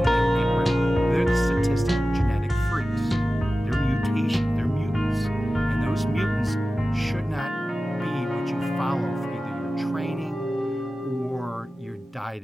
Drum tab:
CC |--------|x-------|--------|--------|
RD |x-x-x-x-|--------|--------|--------|
HH |--------|x-x-x-x-|--------|--------|
TB |--x---x-|--------|--------|--------|
SD |--o---o-|--o---o-|--------|--------|
BD |o--oo--o|o--oo---|--------|--------|

CC |--------|
RD |--------|
HH |--------|
TB |--------|
SD |--------|
BD |--------|